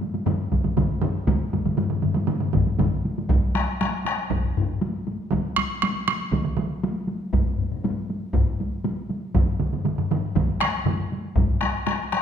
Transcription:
0.01 taiko high medium
0.14 taiko high medium
0.26 taiko low-mid loud
0.26 taiko mid medium
0.26 taiko high medium
0.52 taiko medium
0.52 taiko low-mid medium
0.52 taiko mid medium
0.52 taiko high medium
0.64 taiko low-mid medium
0.64 taiko mid medium
0.64 taiko high soft
0.77 taiko medium
0.77 taiko low-mid loud
0.77 taiko mid medium
0.77 taiko high medium
1.02 taiko low-mid medium
1.02 taiko mid loud
1.02 taiko high medium
1.27 taiko loud
1.27 taiko low-mid medium
1.27 taiko mid medium
1.27 taiko high medium
1.53 taiko low-mid medium
1.53 taiko mid medium
1.53 taiko high medium
1.66 taiko low-mid medium
1.66 taiko mid medium
1.66 taiko high medium
1.77 taiko low-mid medium
1.77 taiko mid medium
1.77 taiko high medium
1.90 taiko low-mid medium
1.90 taiko mid medium
2.02 taiko low-mid medium
2.02 taiko mid medium
2.02 taiko high medium
2.14 taiko low-mid medium
2.14 taiko mid medium
2.14 taiko high medium
2.27 taiko low-mid medium
2.27 taiko mid medium
2.27 taiko high medium
2.40 taiko low-mid medium
2.40 taiko mid medium
2.53 taiko medium
2.53 taiko low-mid medium
2.53 taiko mid medium
2.53 taiko high medium
2.66 taiko high soft
2.79 taiko medium
2.79 taiko low-mid medium
2.79 taiko mid loud
2.79 taiko high medium
3.05 taiko high medium
3.18 taiko high medium
3.29 taiko loud
3.29 taiko low-mid medium
3.29 taiko high medium
3.43 taiko high soft
3.55 taiko rim medium
3.55 taiko high medium
3.68 taiko high soft
3.81 taiko rim medium
3.81 taiko high medium
3.93 taiko high soft
4.06 taiko rim medium
4.06 taiko high soft
4.18 taiko high soft
4.30 taiko loud
4.30 taiko low-mid medium
4.30 taiko high medium
4.44 taiko low-mid medium
4.57 taiko low-mid loud
4.69 taiko high soft
4.81 taiko high medium
5.07 taiko high medium
5.20 taiko high soft
5.31 taiko medium
5.31 taiko mid medium
5.31 taiko high medium
5.45 taiko high soft
5.56 taiko rim medium
5.56 taiko high medium
5.70 taiko high soft
5.82 taiko rim medium
5.82 taiko high medium
5.96 taiko high soft
6.08 taiko rim medium
6.08 taiko high medium
6.21 taiko high soft
6.32 taiko medium
6.32 taiko mid medium
6.32 taiko high medium
6.45 taiko mid medium
6.57 taiko mid medium
6.57 taiko high medium
6.71 taiko high soft
6.83 taiko high medium
6.96 taiko high soft
7.08 taiko high medium
7.20 taiko high soft
7.33 taiko medium
7.33 taiko low-mid medium
7.33 taiko high medium
7.46 taiko low-mid medium
7.46 taiko high soft
7.58 taiko low-mid medium
7.71 taiko low-mid medium
7.71 taiko high soft
7.84 taiko low-mid medium
7.84 taiko high medium
7.96 taiko high soft
8.10 taiko high soft
8.23 taiko high soft
8.33 taiko medium
8.33 taiko low-mid medium
8.33 taiko high medium
8.60 taiko high medium
8.84 taiko high medium
8.97 taiko high soft
9.09 taiko high soft
9.22 taiko high soft
9.34 taiko medium
9.34 taiko low-mid medium
9.34 taiko mid medium
9.34 taiko high medium
9.48 taiko high soft
9.60 taiko low-mid medium
9.60 taiko mid medium
9.60 taiko high medium
9.72 taiko low-mid medium
9.72 taiko mid medium
9.72 taiko high soft
9.85 taiko low-mid medium
9.85 taiko mid medium
9.85 taiko high medium
9.98 taiko low-mid medium
9.98 taiko mid medium
9.98 taiko high soft
10.11 taiko low-mid medium
10.11 taiko mid medium
10.11 taiko high soft
10.23 taiko high soft
10.35 taiko medium
10.35 taiko low-mid medium
10.35 taiko mid medium
10.35 taiko high medium
10.48 taiko high soft
10.60 taiko rim medium
10.60 taiko high soft
10.74 taiko high soft
10.85 taiko low-mid medium
10.85 taiko mid loud
10.85 taiko high medium
11.00 taiko high soft
11.12 taiko high soft
11.25 taiko high soft
11.36 taiko medium
11.36 taiko low-mid medium
11.36 taiko high medium
11.50 taiko high soft
11.61 taiko rim medium
11.61 taiko high soft
11.75 taiko high soft
11.86 taiko rim medium
11.86 taiko high medium
12.00 taiko high soft
12.12 taiko rim medium
12.12 taiko high soft

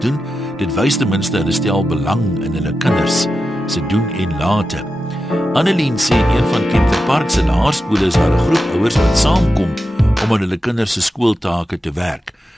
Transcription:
0.00 2.84 C3 medium
0.00 2.42 F3 medium
0.00 6.08 F3 medium
0.00 6.08 A3 medium
0.00 2.43 C4 medium
0.00 2.43 D4 medium
0.00 2.84 D4 medium
0.00 2.44 E4 medium
0.00 2.84 E4 medium
0.00 2.45 A4 medium
2.85 6.09 C#3 medium
2.85 5.26 F3 medium
2.85 5.26 A3 medium
2.85 5.27 C#4 medium
2.85 6.09 D#4 medium
2.85 5.27 D#4 medium
2.85 6.09 G#5 medium
2.90 5.28 G#4 medium
5.30 6.10 F3 medium
5.30 6.12 A3 soft
5.30 6.12 C#4 soft
5.30 6.12 D#4 medium
5.30 6.12 A4 medium
6.11 6.43 A#1 loud
6.11 6.60 F3 loud
6.11 6.60 A#3 loud
6.11 6.60 C4 loud
6.11 6.61 D4 loud
6.11 6.61 A4 loud
6.11 kick loud
6.11 closed hi-hat medium
6.53 closed hi-hat medium
6.74 6.89 A1 medium
6.74 7.85 F3 medium
6.74 7.85 A#3 medium
6.74 7.85 C4 medium
6.74 7.86 D4 medium
6.74 7.86 A#4 medium
6.74 kick medium
6.92 clap loud
6.92 closed hi-hat medium
7.33 7.65 A#1 medium
7.33 closed hi-hat medium
7.74 closed hi-hat medium
7.97 8.04 A#1 soft
7.97 clap medium
8.14 8.46 A#1 medium
8.14 8.95 F3 medium
8.14 8.96 A#3 medium
8.14 8.95 C4 medium
8.14 8.96 D4 medium
8.14 8.96 A4 loud
8.14 kick medium
8.14 closed hi-hat medium
8.55 clap loud
8.55 closed hi-hat medium
8.96 9.58 A1 loud
8.96 10.26 G3 medium
8.96 10.26 A3 medium
8.96 10.26 C4 medium
8.96 10.27 E4 medium
8.96 10.27 A4 loud
8.96 kick loud
8.96 open hi-hat medium
9.36 closed hi-hat medium
9.77 closed hi-hat medium
9.99 10.13 A1 loud
9.99 kick medium
10.17 clap loud
10.17 closed hi-hat medium

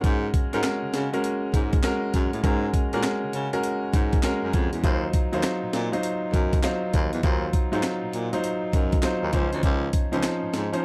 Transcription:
0.00 0.29 G#2 loud
0.00 0.34 G#3 medium
0.00 0.34 C#4 medium
0.00 0.34 F#4 medium
0.00 0.34 A#4 medium
0.00 kick loud
0.00 closed hi-hat medium
0.34 kick medium
0.34 closed hi-hat medium
0.53 0.62 G#2 medium
0.53 0.93 G#3 medium
0.53 0.93 C#4 medium
0.53 0.94 F#4 medium
0.53 0.94 A#4 loud
0.53 closed hi-hat medium
0.63 snare loud
0.63 clap medium
0.63 closed hi-hat medium
0.83 0.87 C#3 soft
0.94 1.10 C#3 medium
0.94 snare medium
0.94 closed hi-hat medium
1.13 1.67 G#3 medium
1.13 1.67 C#4 medium
1.13 1.67 F#4 medium
1.13 1.68 A#4 medium
1.13 closed hi-hat soft
1.24 closed hi-hat medium
1.54 1.79 G#2 medium
1.54 kick medium
1.54 closed hi-hat medium
1.73 kick loud
1.73 closed hi-hat soft
1.83 2.32 G#3 medium
1.83 2.32 C#4 medium
1.83 2.32 F#4 medium
1.83 2.33 A#4 loud
1.83 snare loud
1.83 clap medium
1.83 closed hi-hat medium
2.14 2.30 F#2 loud
2.14 kick medium
2.14 closed hi-hat medium
2.33 2.42 A2 medium
2.33 closed hi-hat soft
2.43 2.69 G#2 loud
2.43 2.78 G#3 medium
2.43 2.78 C#4 medium
2.43 2.78 F#4 medium
2.43 2.78 A#4 medium
2.43 kick loud
2.43 closed hi-hat medium
2.74 kick medium
2.74 closed hi-hat medium
2.93 3.02 A#2 medium
2.93 3.33 G#3 medium
2.93 3.33 C#4 medium
2.93 3.34 F#4 medium
2.93 3.34 A#4 medium
2.93 closed hi-hat soft
3.03 snare loud
3.03 clap medium
3.03 closed hi-hat medium
3.24 3.28 C#3 soft
3.33 3.50 C#3 medium
3.33 closed hi-hat medium
3.53 4.07 G#3 medium
3.53 4.07 C#4 medium
3.53 4.07 F#4 medium
3.53 4.07 A#4 loud
3.53 closed hi-hat soft
3.63 closed hi-hat medium
3.93 4.19 G#2 medium
3.93 kick loud
3.93 closed hi-hat medium
4.13 kick medium
4.13 closed hi-hat soft
4.23 4.72 G#3 medium
4.23 4.72 C#4 medium
4.23 4.72 F#4 medium
4.23 4.73 A#4 medium
4.23 snare loud
4.23 clap medium
4.23 closed hi-hat medium
4.43 4.52 F#2 medium
4.53 4.70 F2 loud
4.53 kick medium
4.53 closed hi-hat medium
4.73 4.82 E2 medium
4.73 closed hi-hat soft
4.84 5.09 D#2 loud
4.84 5.18 F#3 medium
4.84 5.18 D#4 medium
4.84 5.18 F4 medium
4.84 5.18 C5 medium
4.84 kick loud
4.84 closed hi-hat medium
5.13 kick medium
5.13 closed hi-hat medium
5.32 5.42 D#2 medium
5.32 5.73 F#3 medium
5.32 5.73 D#4 medium
5.32 5.74 F4 medium
5.32 5.74 C5 medium
5.32 closed hi-hat soft
5.43 snare loud
5.43 clap medium
5.43 closed hi-hat medium
5.63 5.67 A#2 soft
5.73 5.90 A#2 medium
5.73 snare medium
5.73 closed hi-hat medium
5.92 6.47 F#3 medium
5.92 6.47 D#4 medium
5.92 6.47 F4 medium
5.92 6.47 C5 loud
5.92 closed hi-hat soft
6.03 closed hi-hat medium
6.34 6.59 F#2 medium
6.34 kick medium
6.34 closed hi-hat medium
6.53 kick medium
6.53 closed hi-hat medium
6.63 7.12 F#3 medium
6.63 7.12 D#4 medium
6.63 7.12 F4 medium
6.63 7.12 C5 medium
6.63 snare loud
6.63 clap medium
6.63 closed hi-hat medium
6.94 7.10 D#2 loud
6.94 kick medium
6.94 closed hi-hat medium
7.13 7.22 E2 medium
7.13 closed hi-hat soft
7.23 7.49 D#2 loud
7.23 7.58 F#3 medium
7.23 7.58 D#4 medium
7.23 7.58 F4 medium
7.23 7.58 C5 medium
7.23 kick loud
7.23 closed hi-hat medium
7.53 kick medium
7.53 closed hi-hat medium
7.72 7.82 G#2 medium
7.72 8.13 F#3 medium
7.72 8.13 D#4 medium
7.72 8.13 F4 medium
7.72 8.13 C5 medium
7.72 closed hi-hat medium
7.83 snare loud
7.83 clap medium
7.83 closed hi-hat medium
8.03 8.07 A#2 soft
8.13 8.30 A#2 medium
8.13 closed hi-hat medium
8.33 8.87 F#3 medium
8.33 8.87 D#4 medium
8.33 8.87 F4 medium
8.33 8.88 C5 loud
8.33 closed hi-hat medium
8.44 closed hi-hat medium
8.73 8.99 F#2 medium
8.73 kick medium
8.73 closed hi-hat medium
8.92 kick medium
8.92 closed hi-hat soft
9.02 9.33 F#3 medium
9.02 9.32 D#4 medium
9.02 9.34 F4 medium
9.02 9.33 C5 medium
9.02 snare loud
9.02 clap medium
9.02 closed hi-hat medium
9.23 9.32 D#2 medium
9.33 9.50 C#2 loud
9.33 9.93 F3 medium
9.33 9.93 C#4 medium
9.33 9.94 D#4 medium
9.33 9.94 C5 loud
9.33 kick medium
9.33 closed hi-hat medium
9.53 9.62 D2 medium
9.53 closed hi-hat soft
9.63 9.89 C#2 loud
9.63 kick loud
9.63 closed hi-hat medium
9.93 kick medium
9.93 closed hi-hat medium
10.12 10.22 C#2 medium
10.12 10.53 F3 medium
10.12 10.53 C#4 medium
10.12 10.53 D#4 medium
10.12 10.53 C5 medium
10.12 closed hi-hat soft
10.23 snare loud
10.23 clap medium
10.23 closed hi-hat medium
10.43 10.47 G#2 soft
10.54 10.70 G#2 medium
10.54 snare medium
10.54 closed hi-hat medium
10.72 10.85 F3 medium
10.72 10.85 C#4 medium
10.72 10.85 D#4 medium
10.72 10.85 C5 medium
10.72 closed hi-hat soft

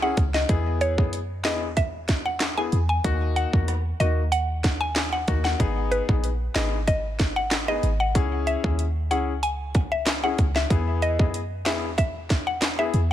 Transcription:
0.00 0.13 C#2 medium
0.00 0.20 C#4 medium
0.00 0.20 E4 medium
0.00 0.21 G#4 medium
0.00 0.13 F#5 medium
0.17 0.44 C#2 medium
0.17 kick loud
0.17 closed hi-hat medium
0.34 0.45 D#5 medium
0.34 snare medium
0.49 1.00 E2 loud
0.49 0.94 B3 loud
0.49 0.94 E4 medium
0.49 0.94 G#4 loud
0.49 kick loud
0.49 closed hi-hat medium
0.81 0.93 C#5 medium
0.81 closed hi-hat medium
0.98 1.47 F#2 medium
0.98 1.16 B3 medium
0.98 1.16 E4 medium
0.98 1.16 G#4 medium
0.98 kick loud
1.13 closed hi-hat medium
1.45 2.69 E2 medium
1.45 1.64 B3 medium
1.45 1.65 E4 medium
1.45 1.65 G#4 medium
1.45 1.57 D#5 medium
1.45 snare loud
1.45 clap loud
1.45 closed hi-hat medium
1.77 1.89 E5 medium
1.77 kick medium
1.77 closed hi-hat medium
2.08 kick medium
2.08 snare medium
2.08 closed hi-hat medium
2.26 2.36 F#5 medium
2.40 cross-stick medium
2.40 snare loud
2.40 clap medium
2.40 closed hi-hat medium
2.57 2.76 B3 medium
2.57 2.76 E4 medium
2.57 2.76 G#4 medium
2.57 2.68 G#5 medium
2.72 3.00 E2 medium
2.72 closed hi-hat medium
2.89 3.00 G#5 medium
3.04 3.46 D#2 loud
3.04 3.49 A#3 medium
3.04 3.49 D#4 medium
3.04 3.50 F#4 loud
3.04 kick loud
3.04 closed hi-hat medium
3.36 3.48 F#5 medium
3.36 closed hi-hat medium
3.53 3.93 E2 medium
3.53 3.71 A#3 medium
3.53 3.72 D#4 medium
3.53 3.72 F#4 medium
3.53 kick loud
3.68 cross-stick medium
3.68 closed hi-hat medium
4.00 5.24 D#2 loud
4.00 4.20 A#3 medium
4.00 4.20 D#4 medium
4.00 4.20 F#4 medium
4.00 4.12 D#5 medium
4.00 closed hi-hat medium
4.32 4.44 F#5 medium
4.32 closed hi-hat medium
4.64 kick medium
4.64 snare medium
4.64 closed hi-hat medium
4.81 4.91 G#5 medium
4.96 snare loud
4.96 clap medium
4.96 closed hi-hat medium
5.13 5.23 F#5 medium
5.28 5.55 D#2 medium
5.28 5.57 A#3 medium
5.28 5.58 D#4 medium
5.28 5.58 F#4 medium
5.28 kick medium
5.28 closed hi-hat medium
5.44 5.55 F#5 medium
5.44 snare medium
5.60 6.01 G#1 loud
5.60 6.04 B3 loud
5.60 6.05 D#4 medium
5.60 6.05 G#4 loud
5.60 kick loud
5.60 closed hi-hat medium
5.91 6.03 B4 medium
5.91 closed hi-hat medium
6.08 6.49 A#1 loud
6.08 6.27 B3 medium
6.08 6.27 D#4 medium
6.08 6.27 G#4 medium
6.08 kick loud
6.24 closed hi-hat medium
6.55 7.79 G#1 medium
6.55 6.75 B3 medium
6.55 6.75 D#4 medium
6.55 6.76 G#4 medium
6.55 6.67 D#5 medium
6.55 snare loud
6.55 clap loud
6.55 closed hi-hat medium
6.87 6.99 D#5 medium
6.87 kick medium
6.87 closed hi-hat medium
7.19 kick medium
7.19 snare medium
7.19 closed hi-hat medium
7.36 7.47 F#5 medium
7.51 cross-stick medium
7.51 snare loud
7.51 clap medium
7.51 closed hi-hat medium
7.68 7.86 B3 medium
7.68 7.86 D#4 medium
7.68 7.87 G#4 medium
7.68 7.79 D#5 medium
7.83 8.17 G#1 medium
7.83 closed hi-hat medium
8.00 8.11 F#5 medium
8.15 8.57 C#2 loud
8.15 8.60 C#4 medium
8.15 8.60 E4 medium
8.15 8.60 G#4 loud
8.15 kick loud
8.15 closed hi-hat medium
8.47 8.59 E5 medium
8.47 closed hi-hat medium
8.64 9.12 D#2 loud
8.64 8.82 C#4 medium
8.64 8.82 E4 medium
8.64 8.82 G#4 medium
8.64 kick loud
8.79 closed hi-hat medium
9.11 10.34 C#2 medium
9.11 9.30 C#4 medium
9.11 9.31 E4 medium
9.11 9.31 G#4 medium
9.11 9.23 F#5 medium
9.11 closed hi-hat medium
9.43 9.55 G#5 medium
9.43 closed hi-hat medium
9.75 kick medium
9.75 closed hi-hat medium
9.92 10.02 E5 medium
10.06 cross-stick medium
10.06 snare loud
10.06 clap medium
10.06 closed hi-hat medium
10.23 10.42 C#4 medium
10.23 10.42 E4 medium
10.23 10.42 G#4 medium
10.23 10.34 F#5 medium
10.38 10.66 C#2 medium
10.38 kick medium
10.38 closed hi-hat medium
10.56 10.66 E5 medium
10.56 snare medium
10.70 11.21 E2 loud
10.70 11.15 B3 loud
10.70 11.15 E4 medium
10.70 11.15 G#4 loud
10.70 kick loud
10.70 closed hi-hat medium
11.02 11.14 D#5 medium
11.02 closed hi-hat medium
11.19 11.68 F#2 medium
11.19 11.37 B3 medium
11.19 11.37 E4 medium
11.19 11.38 G#4 medium
11.19 kick loud
11.34 closed hi-hat medium
11.66 12.90 E2 medium
11.66 11.86 B3 medium
11.66 11.86 E4 medium
11.66 11.86 G#4 medium
11.66 11.78 E5 medium
11.66 snare loud
11.66 clap loud
11.66 closed hi-hat medium
11.98 12.10 E5 medium
11.98 kick medium
11.98 closed hi-hat medium
12.30 kick medium
12.30 snare medium
12.30 closed hi-hat medium
12.47 12.57 F#5 medium
12.62 cross-stick medium
12.62 snare loud
12.62 clap medium
12.62 closed hi-hat medium
12.79 12.97 B3 medium
12.79 12.97 E4 medium
12.79 12.97 G#4 medium
12.79 12.89 E5 medium
12.94 13.12 E2 loud
12.94 closed hi-hat medium

